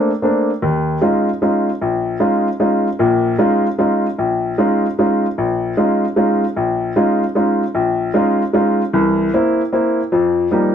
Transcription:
upright piano
0.22 A3 A#3 C4 D4
0.62 D#2
1.01 G#3 C#4 D#4 F4
1.42 G#3 C#4 D#4 F4
1.81 A#1
2.20 G#3 C#4 D#4 F4
2.60 G#3 C#4 D#4 F4
2.99 A#1 A#2
3.38 G#3 C#4 D#4 F4
3.78 G#3 C#4 D#4 F4
4.18 A#1
4.58 G#3 C#4 D#4 F4
4.99 G#3 C#4 D#4 F4
5.38 A#1
5.77 G#3 C#4 D#4 F4
6.16 G#3 C#4 D#4 F4
6.56 A#1
6.96 G#3 C#4 D#4 F4
7.35 G#3 C#4 D#4 F4
7.75 A#1
8.14 G#3 C#4 D#4 F4
8.53 G#3 C#4 D#4 F4
8.93 C2 E3
9.34 A#3 C4 E4
9.73 A#3 C4 E4
10.12 F2 F3
10.51 F3 G3 A#3 D#4

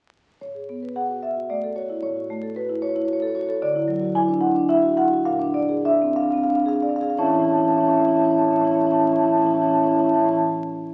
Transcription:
marimba
0.41 A2 C#5
0.55 G#4
0.69 B3
0.83 B4
0.96 G#4 F#5
1.10 F#4
1.23 F#2 E5
1.37 F#4
1.50 A3 D5
1.64 A4
1.76 F#4 C#5
1.90 E4
2.03 A2 C#5
2.16 F#4
2.30 A3
2.43 A4
2.56 F#4 B4
2.69 E4
2.82 F#4 C#5
2.89 C#5
2.96 E4 C#5
3.05 F#4 C#5
3.13 C#5
3.21 A4 C#5
3.27 C#5
3.35 F#4 C#5
3.43 C#5
3.49 A4 C#5
3.62 D3 D5
3.76 E4
3.88 F#3
4.01 F#4
4.15 E4 G#5
4.28 D4
4.41 E4 F#5
4.55 D4
4.69 E4 E5
4.97 E4 F#5
5.11 F#4
5.25 A#2 F5
5.39 D4
5.54 D5
5.69 G#4
5.85 D4 E5
6.02 C4
6.16 D4 F5
6.23 F5
6.31 C4 F5
6.37 F5
6.44 F5
6.49 D4 F5
6.56 F5
6.62 F5
6.66 G#4 F5
6.75 F5
6.82 D5 F5
6.89 F5
6.96 F5
7.01 G#4 F5
7.10 F5
7.18 A2 E3 C#4 E4 C#5 E5 A5
7.25 A2 E3 C#4 E4 C#5 E5 A5
7.32 C#4 E4 C#5 E5 A5
7.36 A2 E3 A5
7.41 E3 C#4 E4 C#5 E5
7.45 C#5 E5 A5
7.50 A2 E3 C#4 E4 A5
7.55 E4 C#5 E5
7.60 A2 E3 C#4 C#5 E5 A5
7.65 C#4 E4 A5
7.69 A2 E3 E4 C#5 E5
7.75 A2 E3 C#4 C#5 E5 A5
7.80 E4 E5 A5
7.85 A2 E3 C#4 E4 C#5 E5
7.90 C#4 E4 C#5 A5
7.95 E3 E5 A5
8.00 A2 C#4 E4 C#5 E5
8.04 E3 E5 A5
8.08 A2 C#4 E4 C#5 A5
8.15 E3 C#4 E4 C#5 E5 A5
8.20 A2 E3 C#5 E5
8.25 C#4 E4 A5
8.30 A2 E3 C#4 E4 C#5 E5 A5
8.37 E3 E4 C#5 E5 A5
8.41 A2 C#4 C#5 E5 A5
8.48 A2 C#4 E4 E5 A5
8.52 C#5
8.57 E3 C#4 E4 C#5 E5 A5
8.61 A2 E4 A5
8.66 E3 C#4 C#5 E5
8.71 A2 E3 E4 C#5 E5 A5
8.75 C#4 A5
8.80 A2 E3 E4 C#5 E5
8.85 C#4 E4 E5 A5
8.89 A2 E3 C#4 C#5 A5
8.93 E4 C#5 E5
8.99 A2 E3 C#4 E4 E5 A5
9.03 C#5 A5
9.07 E3 C#4 E4 C#5 E5
9.12 A2 E5 A5
9.16 E3 C#4 E4 C#5 A5
9.22 A2 E4 C#5 E5 A5
9.28 E3 C#4 E4 E5
9.32 A2 C#5 A5
9.37 E3 C#4 E4 C#5 E5 A5
9.44 A2 E3 C#4 E4 C#5 E5 A5
9.51 A2 E3 C#4 E4 E5 A5
9.55 C#5 E5
9.60 E3 C#4 E4 C#5 A5
9.65 A2 E4 E5 A5
9.70 E3 C#4 C#5 E5 A5
9.74 A2 E4
9.79 E3 C#4 C#5 E5 A5
9.83 A2 C#4 E4 C#5 E5 A5
9.89 E3 E4 C#5
9.94 A2 C#4 E5 A5
9.98 E3 E4 C#5 E5 A5
10.03 A2 E3 C#4 E4 E5
10.07 C#4 C#5 A5
10.14 A2 E3 E4 C#5 E5 A5
10.20 C#4 E4 C#5 E5 A5
10.25 A2 E3 E4 C#5 E5
10.30 E3 C#4 A5
10.34 E5 A5

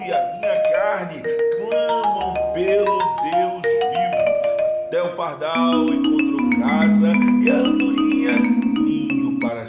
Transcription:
marimba
Already playing: F#5
0.13 F5
0.43 D#5
0.55 D#5
0.65 D#5
0.74 D5
1.24 A#4
1.39 A#4
1.72 D#5
1.89 A#5
2.04 G#5
2.21 F#5
2.36 D#5
2.68 D#5
2.86 B5
3.00 A#5
3.18 G#5
3.33 F5
3.64 A#4
3.81 F#5
3.95 F5
4.13 D#5
4.17 D5 D#5
4.27 D5
4.44 D5
4.59 D#5
5.55 B3
5.72 D#4
5.88 C#4
6.05 D#4
6.19 C#4
6.38 B3
6.52 A#3
6.68 G#3
6.82 G#3
7.14 B3
7.22 B3
7.28 B3
7.47 C#4
7.65 D#4
7.80 C#4
7.98 D#4
8.12 C#4
8.29 A3 B3
8.37 B3
8.44 A#3
8.62 C#4
8.76 D#4
9.10 C#4
9.42 A#3

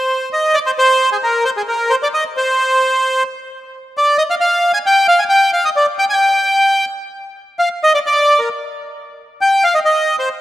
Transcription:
bandoneon
Already playing: C5
0.33 D#5
0.54 D5
0.66 C5
0.78 C5
1.12 G#4
1.23 A#4
1.45 C5
1.57 G#4
1.68 A#4
1.90 C5
2.03 D5
2.14 D#5
2.37 C5
3.98 D5
4.18 D#5
4.30 F5
4.41 F5
4.73 G#5
4.86 G5
5.08 F5
5.19 G#5
5.29 G5
5.53 F5
5.65 D#5
5.76 D5
5.99 G5
6.10 G5 G#5
7.59 F5
7.83 D#5
7.94 D5
8.06 D5
8.39 A#4
9.41 G5
9.64 F5
9.75 D#5
9.85 D#5
10.19 C5

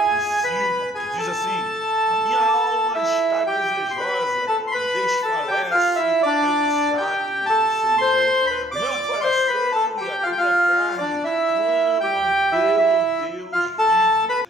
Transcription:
bandoneon
Already playing: G#4 G#5
0.44 B4 B5
0.95 G#4 G#5
1.18 A4 A5
2.95 E4 E5
3.47 G4 G5
3.91 C6
3.97 B4 B5
4.47 A4 A5
4.67 C6
4.72 B4 B5
5.23 A4 A5
5.48 G4 G5
5.71 F4 F5
5.96 E4 E5
6.23 D4 D5
6.98 G4 G5
7.46 A4 A5
7.98 C5 C6
8.47 B5
8.51 B4
8.71 D6
8.76 D5
9.21 C5 C6
9.48 B4 B5
9.72 A4 A5
9.97 G4 G5
10.23 F4 F5
10.32 G5
10.38 F4 F5
10.98 D4 D5
11.24 E4 E5
12.01 G4 G5
12.52 E4 E5
12.77 E4 E5
13.53 F4 F5
13.79 A4 A5
14.29 B4 B5

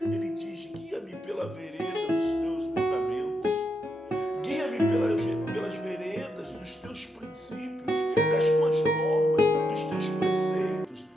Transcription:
nylon-string guitar
Already playing: E4
0.05 G#2
0.74 E3
1.13 C#4
1.41 G#2
1.80 F#4
1.95 G#4
2.09 E3 E4
2.76 F#2 F#4
3.44 F#3 G#4
3.83 C#4
4.11 C#3 F#4
4.50 C#4
4.79 G#2 E4
5.18 A#2
5.47 B2 F#3 B3 D#4
6.16 F#3 B3
6.54 B3
6.84 F#2
7.23 B3
7.51 F#3 B3
7.88 F#4
8.17 D#3 A#4
8.85 A#4
9.38 G#4
9.54 C#4
9.92 F#3
10.22 F#4
10.61 D#4

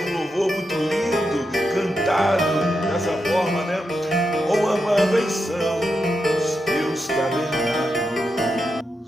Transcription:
harpsichord
Already playing: D3 D5
0.07 C5
0.49 D5
0.70 D#3 C5
0.91 A#4
1.12 C3 G#4
1.54 A#2 G4 D5
1.97 G#2 F4
2.18 G2
2.39 D#2 D#4 D#5
2.61 F2
2.83 G2
3.04 G#2
3.25 G3 D4 D5
3.46 F3
3.90 D#3
4.11 F3 F4
4.33 D#3
4.54 G4
4.76 D3
4.97 F#3 A4 C5
5.18 G3
5.61 A3
5.82 G3 A#4
6.04 F3
6.24 D#3 A4
6.67 D3 G4 D5
7.10 C3 F4
7.31 D#4
7.52 A#2 D4 G5
7.59 F5
7.67 G5
7.74 D#4
7.95 F4 F5
8.16 G4
8.38 A2 D4 F5
8.58 C4

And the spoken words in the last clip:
um louvor muito lindo, cantado dessa forma, né? Com amáveis são os teus tabernáculos,